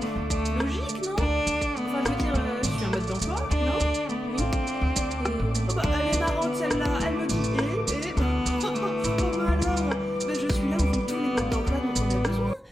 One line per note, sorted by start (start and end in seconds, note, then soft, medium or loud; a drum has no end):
0.00 1.17 D3 medium
0.00 0.59 A3 medium
0.00 0.31 A3 medium
0.00 0.29 D4 medium
0.00 2.04 F4 medium
0.00 12.53 D6 medium
0.00 shaker soft
0.16 0.82 D2 medium
0.30 0.85 A3 medium
0.30 1.46 D4 medium
0.30 kick medium
0.30 shaker medium
0.45 shaker soft
0.60 0.88 A3 medium
0.60 cross-stick medium
0.60 shaker soft
0.89 1.75 A3 medium
0.89 shaker medium
1.03 shaker soft
1.18 1.39 D2 medium
1.18 2.33 D3 medium
1.18 1.79 D4 loud
1.18 kick loud
1.18 shaker soft
1.47 1.57 D2 medium
1.47 2.63 D4 medium
1.47 shaker medium
1.61 kick medium
1.61 shaker soft
1.76 2.92 A3 medium
1.76 2.37 B3 loud
1.76 shaker soft
2.05 2.16 A1 medium
2.05 4.36 F4 medium
2.05 cross-stick medium
2.05 shaker medium
2.20 kick loud
2.20 shaker soft
2.34 2.45 D2 medium
2.34 3.49 D3 medium
2.34 2.63 A3 medium
2.34 shaker soft
2.63 3.15 A1 medium
2.63 3.18 A3 medium
2.63 2.78 C4 medium
2.63 mid tom medium
2.63 shaker medium
2.78 3.78 D4 soft
2.93 3.21 A3 medium
2.93 cross-stick medium
2.93 shaker soft
2.96 shaker soft
3.00 shaker soft
3.03 shaker soft
3.07 shaker soft
3.11 shaker soft
3.15 shaker soft
3.19 3.43 D2 medium
3.19 shaker soft
3.22 4.08 A3 medium
3.22 shaker medium
3.37 shaker soft
3.50 3.72 D2 medium
3.50 4.66 D3 medium
3.50 4.11 D4 loud
3.50 shaker soft
3.80 3.91 D2 medium
3.80 4.95 D4 medium
3.80 shaker medium
3.94 shaker soft
4.09 5.24 A3 medium
4.09 4.40 B3 medium
4.09 shaker soft
4.38 4.49 A1 medium
4.38 5.55 C4 medium
4.38 5.89 F4 medium
4.38 shaker medium
4.53 kick loud
4.53 shaker soft
4.67 5.82 D3 medium
4.67 shaker soft
4.81 4.96 D2 medium
4.96 5.34 D2 medium
4.96 5.90 D4 medium
4.96 kick medium
4.96 shaker medium
5.11 shaker soft
5.25 5.53 A3 medium
5.25 cross-stick medium
5.25 shaker soft
5.39 5.77 A1 medium
5.55 5.90 A3 medium
5.55 shaker medium
5.70 shaker soft
5.83 6.05 D2 medium
5.83 7.00 D3 medium
5.83 6.38 D4 loud
5.83 kick loud
5.83 shaker soft
6.12 6.23 D2 medium
6.12 7.29 B3 medium
6.12 shaker medium
6.27 kick medium
6.27 shaker soft
6.42 7.57 E3 medium
6.42 7.02 B3 medium
6.42 shaker soft
6.71 6.82 A1 medium
6.71 9.03 E4 medium
6.71 cross-stick medium
6.71 shaker medium
6.85 kick medium
7.00 7.11 D2 medium
7.00 8.16 D3 medium
7.00 7.28 A3 medium
7.00 shaker soft
7.29 7.81 A1 medium
7.29 7.83 A3 medium
7.29 8.45 B3 medium
7.29 mid tom medium
7.29 shaker medium
7.44 shaker soft
7.58 8.74 E3 medium
7.58 cross-stick medium
7.58 shaker soft
7.88 8.09 D2 medium
7.88 10.20 G3 medium
7.88 shaker medium
8.02 shaker soft
8.16 8.38 D2 medium
8.16 9.32 D3 medium
8.16 8.75 B3 loud
8.16 shaker soft
8.46 8.56 D2 medium
8.46 9.62 B3 medium
8.46 shaker medium
8.61 shaker soft
8.74 9.90 E3 medium
8.74 9.35 A3 medium
8.74 shaker soft
9.04 9.15 A1 medium
9.04 10.55 E4 medium
9.04 shaker medium
9.18 kick medium
9.18 shaker soft
9.33 10.49 D3 medium
9.33 9.62 G3 medium
9.33 shaker soft
9.48 10.14 D2 medium
9.62 10.17 G3 medium
9.62 10.78 B3 medium
9.62 kick medium
9.62 shaker medium
9.77 shaker soft
9.91 10.49 E3 medium
9.91 cross-stick medium
9.91 shaker soft
10.20 11.08 G3 medium
10.20 shaker medium
10.34 shaker soft
10.49 10.71 D2 medium
10.49 11.66 D3 medium
10.49 11.04 G3 medium
10.49 kick loud
10.49 shaker soft
10.79 10.90 D2 medium
10.79 11.94 B3 medium
10.79 shaker medium
10.93 kick medium
10.93 shaker soft
11.07 12.23 G3 medium
11.07 11.62 B3 medium
11.07 shaker soft
11.37 11.48 A1 medium
11.37 11.52 F4 medium
11.37 cross-stick medium
11.37 shaker medium
11.52 12.53 G4 medium
11.52 kick medium
11.52 shaker soft
11.66 11.77 D2 medium
11.66 12.53 D3 medium
11.66 12.26 B3 medium
11.66 shaker soft
11.96 12.47 A1 medium
11.96 12.53 B3 medium
11.96 shaker medium
12.10 shaker soft
12.25 12.52 G3 medium
12.25 12.53 G3 medium
12.25 cross-stick medium
12.25 shaker soft